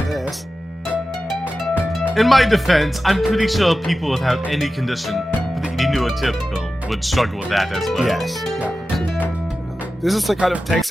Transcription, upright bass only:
0.00 1.13 E2 loud
1.77 2.33 E2 medium
2.37 3.51 B1 medium
3.55 4.70 E2 medium
5.33 5.89 E2 loud
5.94 7.08 B1 loud
7.12 8.27 E2 loud
8.91 9.47 E2 loud
9.50 10.65 B1 loud
10.69 10.82 E2 medium

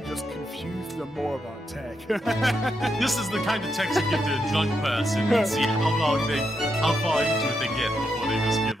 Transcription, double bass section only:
0.03 0.55 D2 medium
0.59 1.11 E1 medium
1.15 1.66 F#1 medium
1.70 2.21 D2 medium
2.25 2.73 A1 medium
2.80 3.28 A1 medium
3.35 3.82 A1 medium
3.88 4.36 G#1 medium
4.43 4.91 G#1 medium
4.97 5.45 G#1 medium
5.52 6.00 A1 loud
6.06 6.54 A1 loud
6.60 7.08 A1 loud
7.15 7.63 A1 loud
7.69 8.17 A1 medium
8.23 8.71 A1 loud

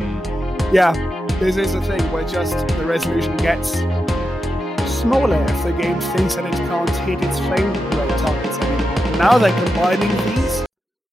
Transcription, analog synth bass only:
0.00 0.18 F1 medium
0.25 0.53 F1 medium
0.60 0.73 F1 medium
0.94 1.08 F1 medium
1.29 1.57 F1 medium
1.64 1.92 F1 medium
1.99 2.27 F1 medium
2.34 2.48 F1 medium
2.52 2.65 F1 loud
2.69 2.83 F1 medium
3.04 3.32 F1 loud
3.39 3.67 F1 loud
3.74 4.01 F2 loud
4.08 4.36 F1 medium
4.43 4.57 F1 loud
4.78 5.06 C#2 loud
5.13 5.27 C#2 medium
5.30 5.44 C#2 medium
5.48 5.76 C#2 medium
5.83 6.11 C#2 medium
6.18 6.32 C#2 medium
6.53 6.67 C#2 medium
6.87 7.15 C#2 medium
7.22 7.50 C#2 medium
7.57 7.85 A#1 medium
7.92 8.06 A#1 medium
8.09 8.23 A#1 loud
8.27 8.41 A#1 medium
8.62 8.90 A#1 loud
8.97 9.25 A#1 loud
9.32 9.60 A#2 medium
9.66 9.80 A#1 medium
10.01 10.29 A#1 medium
10.36 10.64 F1 loud

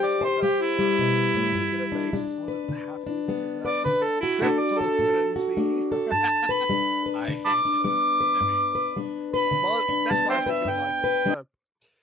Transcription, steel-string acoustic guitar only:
0.00 0.37 G3 medium
0.00 1.54 G4 medium
0.00 0.20 C5 medium
0.21 1.54 C5 medium
0.42 0.77 G3 medium
0.79 2.12 G3 medium
0.99 1.34 B2 medium
1.34 1.54 A2 medium
1.55 2.09 G2 medium
1.92 2.13 D4 medium
2.13 2.66 G3 medium
2.13 3.06 D4 medium
2.48 3.63 B4 medium
2.69 3.23 D3 medium
3.07 4.21 D4 medium
3.28 3.81 G3 medium
3.28 3.85 B3 medium
3.65 3.83 B4 medium
3.86 4.38 D3 medium
4.23 5.35 F#4 medium
4.42 4.94 A3 medium
4.42 5.56 D4 medium
4.81 5.90 A4 medium
4.99 5.52 A2 medium
5.36 6.11 F#4 medium
5.57 6.09 A3 medium
5.57 6.11 D4 medium
5.92 6.11 A4 medium
6.12 6.65 G2 medium
6.49 7.06 B4 medium
6.69 7.22 G3 medium
6.69 7.65 D4 medium
7.06 8.20 B4 medium
7.28 7.80 D3 medium
7.65 8.97 D4 medium
7.84 8.37 G3 medium
7.84 10.11 B3 medium
8.21 8.75 B4 medium
8.41 8.93 G2 medium
8.75 9.33 B4 medium
8.96 9.50 G3 medium
8.96 9.88 D4 medium
9.34 10.46 B4 medium
9.51 10.06 D3 medium
9.89 11.26 D4 medium
10.11 10.64 G3 medium
10.11 11.34 B3 medium
10.46 11.03 B4 medium
10.65 11.19 G2 medium
11.04 11.34 B4 medium
11.26 11.34 G3 medium
11.26 11.34 D4 medium

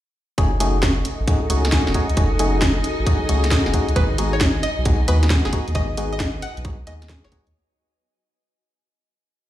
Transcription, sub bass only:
0.38 1.04 F#1 loud
1.20 1.48 A1 medium
1.50 1.84 C#2 medium
1.87 1.94 F#1 loud
2.10 2.16 C#2 medium
2.17 2.83 F#1 loud
2.99 3.28 A1 medium
3.29 3.64 C#2 medium
3.66 3.73 F#1 loud
3.89 3.95 C#2 medium
3.96 4.62 G#1 loud
4.78 5.07 B1 medium
5.08 5.43 D#2 loud
5.45 5.52 G#1 loud
5.68 5.75 D#2 medium
5.75 6.41 G#1 loud
6.57 6.86 B1 medium
6.87 7.22 D#2 medium
7.24 7.31 G#1 medium
7.47 7.53 D#2 medium

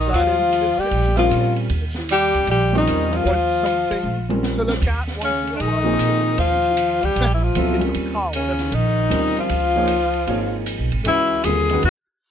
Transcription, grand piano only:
1.18 1.68 G3 medium
1.18 1.68 C4 medium
1.18 1.68 C#4 medium
1.18 1.68 F4 medium
1.18 1.68 A#4 medium
2.73 3.23 G3 medium
2.73 3.23 C4 medium
2.73 3.24 C#4 medium
2.73 3.24 F4 medium
2.73 3.24 A#4 medium
4.29 4.79 G3 soft
4.29 4.79 C4 soft
4.29 4.80 C#4 soft
4.29 4.80 F4 soft
4.29 4.80 A#4 medium
5.84 6.35 F3 medium
5.84 6.35 A#3 medium
5.84 6.35 C4 medium
5.84 6.36 D#4 medium
5.84 6.36 G#4 medium
7.56 7.79 F#3 medium
7.56 7.79 B3 medium
7.56 7.78 C4 medium
7.56 7.79 E4 medium
7.56 7.80 A4 medium
7.79 8.14 G3 medium
7.79 8.14 C4 soft
7.79 8.15 C#4 soft
7.79 8.15 F4 soft
7.79 8.15 A#4 medium
9.10 9.50 G3 medium
9.10 9.50 C4 soft
9.10 9.50 C#4 soft
9.10 9.50 F4 soft
9.10 9.51 A#4 medium
9.76 9.88 F3 medium
9.76 9.88 A#3 medium
9.76 9.88 D#4 medium
9.76 9.89 G#4 medium
9.76 9.89 C#5 medium
10.27 10.87 F3 soft
10.27 10.88 A#3 soft
10.27 10.88 D#4 soft
10.27 10.88 G#4 soft
10.27 10.88 C#5 medium
11.06 11.44 E3 medium
11.06 11.44 G#3 medium
11.06 11.44 C#4 medium
11.06 11.44 F#4 medium
11.06 11.45 B4 medium
11.45 11.68 D3 soft
11.45 11.68 G3 soft
11.45 11.69 C4 soft
11.45 11.69 F4 soft
11.45 11.69 A#4 medium
11.71 11.89 D#3 medium
11.71 11.89 G#3 soft
11.71 11.89 C#4 soft
11.71 11.89 F#4 soft
11.71 11.89 B4 medium

